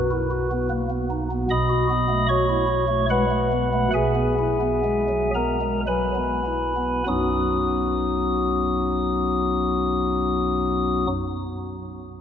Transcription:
Already playing: B1 B2 F#4 B4
0.11 E4
0.31 F#4
0.51 B3
0.70 A#3
0.90 B3
1.10 D#4
1.31 B3
1.50 B1 B2 D#5 B5 D#6
1.70 F#4
1.90 B3
2.09 A3
2.29 F#4 C#5 C#6
2.49 E4
2.67 F#4
2.88 A3
3.10 G#3 B4 F#5 B5
3.31 A3
3.52 B3
3.73 A3
3.94 B1 B2 G#4 E5 G#5
4.15 B3
4.39 E4
4.61 B3
4.84 G#3
5.09 F#3
5.35 B3 A#4 A#5
5.61 G#3
5.87 F#3 B4 G#5 B5
6.15 B3
6.46 E4
6.76 B3
7.07 B1 F#2 F#3 B3 D#4 F#4 D#6

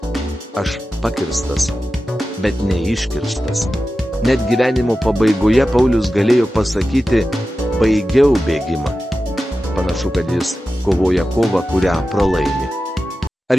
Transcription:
0.02 A1 D4 F#4 A4 B4, closed hi-hat
0.15 D2, snare, clap
0.29 closed hi-hat
0.40 closed hi-hat
0.53 D4 F#4 A4 C#5, closed hi-hat
0.66 kick, closed hi-hat
0.79 closed hi-hat
0.92 A1, closed hi-hat
1.05 D4 F#4 A4 C#5, closed hi-hat
1.18 snare, clap
1.30 B1 D4 F#4 A4 C#5, closed hi-hat
1.43 C#2, open hi-hat
1.57 C2, kick
1.68 B1 D4 F#4 A4 C#5, kick, closed hi-hat
1.82 closed hi-hat
1.94 kick, closed hi-hat
2.07 B2 D4 F#4 A4 C#5, closed hi-hat
2.20 snare, clap
2.34 closed hi-hat
2.45 B1, open hi-hat
2.59 D4 F#4 A4 B4, closed hi-hat
2.71 D2, kick, closed hi-hat
2.84 closed hi-hat
2.97 A1, closed hi-hat
3.10 D4 F#4 A4 D5, closed hi-hat
3.22 A2, snare
3.35 B1 D4 F#4 A4 E5
3.48 B4, mid tom
3.61 B1, floor tom
3.67 C5
3.73 A1 E4 G4 B4 C#5, kick, closed hi-hat
3.87 closed hi-hat
3.99 kick, closed hi-hat
4.12 G1 E4 G4 B4 C#5, closed hi-hat
4.25 B1 E5, snare, clap
4.38 E4 G4 B4 E5, closed hi-hat
4.50 F#5, closed hi-hat
4.65 closed hi-hat
4.70 F#5
4.76 E3 C#4 G4 E5, kick, closed hi-hat
4.90 closed hi-hat
5.02 G1, kick, closed hi-hat
5.15 E3 C#4 G4 C#5, closed hi-hat
5.28 snare, clap
5.41 A1, closed hi-hat
5.53 B1 E3 C#4 G4 B4, closed hi-hat
5.67 A#1, closed hi-hat
5.78 A1 E4 G4 B4 C#5, kick, closed hi-hat
5.92 closed hi-hat
6.04 kick, closed hi-hat
6.18 A2 E4 G4 B4 C#5, closed hi-hat
6.31 snare, clap
6.44 closed hi-hat
6.56 A1, kick, closed hi-hat
6.70 closed hi-hat
6.81 C#2 E3 C#4 G4, kick, closed hi-hat
6.95 closed hi-hat
7.07 A1 E4 G4 B4 C#5, kick, closed hi-hat
7.20 E3 C#4 G4, closed hi-hat
7.33 A2, snare, clap
7.47 closed hi-hat
7.58 B1 F#3 D4 F#4 A4 B4 C#5, closed hi-hat
7.72 C2, closed hi-hat
7.84 B1 C#5, kick, closed hi-hat
7.97 closed hi-hat
8.09 kick, closed hi-hat
8.23 A1 D4 F#4 A4 C#5, closed hi-hat
8.35 D2 E5, snare, clap
8.49 D4 F#4 A4 C#5, closed hi-hat
8.61 F#5, closed hi-hat
8.75 closed hi-hat
8.86 F#3 D4 A4 E5, kick, closed hi-hat
9.00 closed hi-hat
9.12 A1, kick, closed hi-hat
9.26 F#3 D4 A4 C#5, closed hi-hat
9.38 snare, clap
9.51 B1, closed hi-hat
9.63 C#2 F#3 D4 A4 B4, closed hi-hat
9.77 C2, closed hi-hat
9.89 B1 D4 F#4 A4 C#5, kick, closed hi-hat
10.03 closed hi-hat
10.15 kick, closed hi-hat
10.28 B2 D4 F#4 A4 B4, closed hi-hat
10.41 snare, clap
10.54 closed hi-hat
10.66 B1, open hi-hat
10.80 closed hi-hat
10.91 D2 F#3 D4 A4, kick, closed hi-hat
11.05 closed hi-hat
11.17 B1 D4 F#4 A4 C#5, kick, closed hi-hat
11.31 F#3 D4 A4, closed hi-hat
11.43 B2 F#5, snare, clap
11.57 closed hi-hat
11.68 D2 E3 C#4 A4, open hi-hat
11.82 A#1, kick, closed hi-hat
11.94 A1 E4 G4 B4 C#5 G5, kick, closed hi-hat
12.08 closed hi-hat
12.20 A5, kick, closed hi-hat
12.33 G1 E4 G4 B4 C#5, closed hi-hat
12.46 B1, snare, clap
12.59 E4 G4 B4 E5, closed hi-hat
12.71 B5, closed hi-hat
12.85 closed hi-hat
12.97 E3 C#4 G4 C#6, kick, closed hi-hat
13.10 closed hi-hat
13.22 G1 A5, kick, closed hi-hat

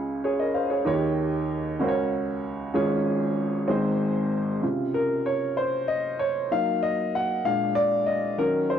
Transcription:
Already playing: C#2 C#3 C#4 F4 G#4 C#5
0.24 G#4 C#5
0.39 A#4 D#5
0.54 C5 F5
0.70 G#4 C#5
0.85 D#2 D#3 D#4 F4 A#4 C#5
0.92 G4
1.80 C#2 C#3 C#4 F#4 A#4 C5
1.88 C#5
2.74 G#1 G#2 C#4 F4 G#4 C#5
3.68 G#1 G#2 C4 D#4 G#4 C5
4.62 C3 C#3 F4
4.94 A#4
5.26 C#5
5.57 C5
5.88 D#5
6.19 C#5
6.51 F#3 A#3 D#4 F5
6.82 D#5
7.15 F#5
7.45 A#2 G#3 D4 F5
7.76 D5
8.07 D#5
8.38 D#3 F#3 C#4 A#4
8.70 C5

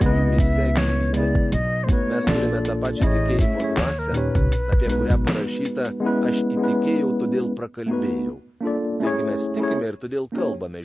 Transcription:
0.00 C#2 G#3 B3 C#4 D#5, kick, closed hi-hat
0.04 D#4 B4
0.11 E4
0.38 E5, kick, closed hi-hat
0.76 C#5, snare, clap, closed hi-hat, tambourine
1.13 C#3 G#3 B3 D5, closed hi-hat
1.18 E4 G#4
1.35 kick
1.52 B1 D#5, closed hi-hat
1.84 A3 C5
1.88 B3 D#4 F#4 C#5, kick, closed hi-hat
1.93 B4
2.24 A#1 A#3 D4 F4 D5, clap, closed hi-hat, tambourine
2.28 A4 D5, snare
2.65 closed hi-hat
2.85 closed hi-hat
2.96 A3 D5
3.01 A1 C#4 E4 G#4 D#5, kick, closed hi-hat
3.06 C#5
3.39 E5, kick, closed hi-hat
3.58 A3 C#4 E4, closed hi-hat
3.63 G#4 C#5
3.76 D#2 C#5, snare, clap, closed hi-hat, tambourine
3.99 A#4
4.11 A#2 C#4 D#4, closed hi-hat
4.15 G4 B4 C#5
4.35 C#2, kick, closed hi-hat
4.52 B1, closed hi-hat
4.72 kick
4.86 G#3 B3 D#4, closed hi-hat
4.91 F#4 B4
5.10 B1, kick, closed hi-hat
5.26 snare, clap, closed hi-hat, tambourine
5.65 closed hi-hat
5.85 closed hi-hat
6.00 G#3 B3 C#4
6.05 E4 B4
6.57 G#3 B3 C#4
6.62 E4 B4
7.86 A3 B3 D#4
7.91 F#4 B4
8.61 A#3 D4 F4
8.65 A4 D5
9.00 A3 C#4 E4
9.05 G#4 C#5
9.57 A3 C#4 E4
9.62 G#4 C#5
10.32 A#3 C#4 D#4
10.37 G4 C#5

